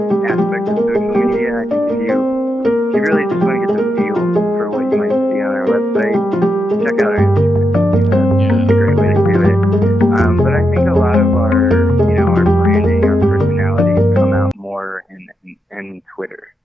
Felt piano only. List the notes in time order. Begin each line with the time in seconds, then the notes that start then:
0.10 G3 G4
0.30 F3 F4
0.38 G3 G4
0.67 G#3 G#4
0.76 A#3 A#4
0.95 G#3 G#4
1.15 G3 G4
1.33 A#3 A#4
1.71 D4 D5
1.89 A#3 A#4
2.09 C4 C5
2.65 A#3 A#4
2.94 G#3 G#4
3.12 G3 G4
3.31 F3 F4
3.41 G3 G4
3.69 G#3 G#4
3.78 A#3 A#4
3.97 G3 G4
4.16 F3 F4
4.35 G#3 G#4
4.73 C4 C5
4.92 G#3 G#4
5.10 C4 C5
5.67 A#3 A#4
5.95 G#3 G#4
6.14 G3 G4
6.33 F3 F4
6.42 G3 G4
6.71 G#3 G#4
6.80 A#3 A#4
6.98 G#3 G#4
7.18 G3 G4
7.36 A#3 A#4
7.75 D4 D5
7.93 A#3 A#4
8.12 C4 C5
8.69 A#3 A#4
8.97 G#3 G#4
9.16 G3 G4
9.35 F3 F4
9.45 G3 G4
9.72 G#3 G#4
9.82 A#3 A#4
10.01 G3 G4
10.20 F3 F4
10.39 G#3 G#4
10.77 C4 C5
10.96 G#3 G#4
11.14 C4 C5
11.71 A#3 A#4
11.99 G#3 G#4
12.18 G3 G4
12.37 F3 F4
12.46 G3 G4
12.75 G#3 G#4
12.84 A#3 A#4
13.02 G#3 G#4
13.22 G3 G4
13.40 A#3 A#4
13.78 D4 D5
13.97 A#3 A#4
14.16 C4 C5